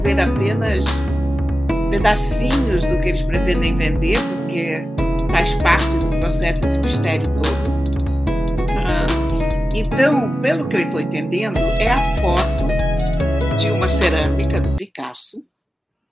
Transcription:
<<
  \new Staff \with { instrumentName = "Violin section" } { \time 4/4 \key e \major \tempo 4 = 146 r1 | r1 | r1 | r1 |
r1 | r1 | r1 | e''2 r4 gis''8 fis''8 |
e''2. r4 | }
  \new Staff \with { instrumentName = "Nylon-string guitar" } { \time 4/4 \key e \major cis'8 b4. cis'2 | e'8. fis'16 gis'8 dis'8 e'8. dis'4~ dis'16 | cis'8 b4. cis'2 | e'8. fis'16 gis'8 dis'8 e'8. dis'4~ dis'16 |
cis'8 b4. cis'2 | e'8. fis'16 gis'8 dis'8 e'8. dis'4~ dis'16 | cis'8 b4. cis'2 | e''8. fis''16 gis''8 dis''8 e''8. dis''4~ dis''16 |
cis''8 b'4. cis''2 | }
  \new Staff \with { instrumentName = "Ambient pad" } { \time 4/4 \key e \major << { r1 | r1 | r1 | r1 |
r1 | r1 | r1 | <cis' e' gis'>1~ |
<cis' e' gis'>1 | } \\ { r1 | r1 | r1 | r1 |
r1 | r1 | r1 | e1 |
cis1 | } >> }
  \new Staff \with { instrumentName = "Felt piano" } { \clef bass \time 4/4 \key e \major <cis e gis cis'>8 r16 <cis e gis cis'>8. r16 <cis e gis cis'>8 r16 <cis e gis cis'>4 r8 | <cis e gis b>8 r16 <cis e gis b>8. r16 <cis e gis b>8 r16 <cis e gis b>4 r8 | <cis e fis a>8 r16 <cis e fis a>8. r16 <cis e fis a>8 r16 <cis e fis a>4 r8 | <cis e gis b>8 r16 <cis e gis b>8. r16 <cis e gis b>8 r16 <cis e gis b>4 r8 |
<cis e gis cis'>8 r16 <cis e gis cis'>8. r16 <cis e gis cis'>8 r16 <cis e gis cis'>4 r8 | <cis e gis b>8 r16 <cis e gis b>8. r16 <cis e gis b>8 r16 <cis e gis b>4 r8 | <cis e fis a>8 r16 <cis e fis a>8. r16 <cis e fis a>8 r16 <cis e fis a>4 r8 | <cis e gis b>8 r16 <cis e gis b>8. r16 <cis e gis b>8 r16 <cis e gis b>4 r8 |
<cis e gis cis'>8 r16 <cis e gis cis'>8. r16 <cis e gis cis'>8 r16 <cis e gis cis'>4 r8 | }
  \new Staff \with { instrumentName = "808-style bass" } { \clef bass \time 4/4 \key e \major cis,8. gis,8. cis,4 cis,8. cis,16 cis,8 | e,,8. e,,8. e,,8 b,,8 e,,8 e,,4 | fis,,8. fis,,8. fis,,8 r2 | e,,8. e,,8. b,,4 e,,8 e,,4 |
cis,8. gis,8. cis,4 cis,8. cis,16 cis,8 | e,,8. e,,8. e,,8 b,,8 e,,8 e,,4 | r1 | e,,8. e,,8. b,,4 e,,8 e,,4 |
cis,8. gis,8. cis,4 cis,8. cis,16 cis,8 | }
  \new DrumStaff \with { instrumentName = "Drums" } \drummode { \time 4/4 r4 r4 hc4 r4 | r4 r4 hc4 r4 | r4 r4 hc4 r4 | hh8 hh8 hh8 hh8 <hc hh>8 hh8 \tuplet 3/2 { hh16 r16 r16 hh16 hh16 hh16 } |
hh8 hh8 hh8 hh8 <hc hh>16 hh16 hh8 \tuplet 3/2 { hh16 hh16 hh16 hho16 r16 r16 } | hh8 hh8 hh8 hh8 <hc hh>8 hh8 \tuplet 3/2 { hh16 r16 r16 hh16 hh16 hh16 } | r4 r4 r4 r4 | <cymc hh>8 hh8 hh8 hh8 <hc hh>8 hh8 \tuplet 3/2 { hh16 r16 r16 hh16 hh16 hh16 } |
hh8 hh8 hh8 hh8 <hc hh>16 hh16 hh8 \tuplet 3/2 { hh16 hh16 hh16 hho16 r16 r16 } | }
>>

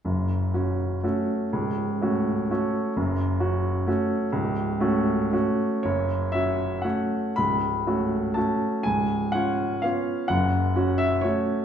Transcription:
\new Staff \with { instrumentName = "Grand piano" } { \time 3/4 \key fis \minor \tempo 4 = 123 << { r2. | r2. | r2. | r2. |
cis''4 e''4 fis''4 | b''2 a''4 | gis''4 fis''4 eis''4 | fis''4. e''8 cis''4 | } \\ { <fis,, fis,>4 <cis' fis'>4 <a cis' fis'>4 | <cis,, cis,>4 <a cis' fis'>4 <a cis' fis'>4 | <fis,, fis,>4 <cis' fis'>4 <a cis' fis'>4 | <cis,, cis,>4 <a cis' fis'>4 <a cis' fis'>4 |
<fis,, fis,>4 <cis' fis'>4 <a cis' fis'>4 | <cis,, cis,>4 <a cis' fis'>4 <a cis' fis'>4 | <cis,, cis,>4 <cis' eis'>4 <b cis' eis'>4 | <fis,, fis,>4 <cis' fis'>4 <a cis' fis'>4 | } >> }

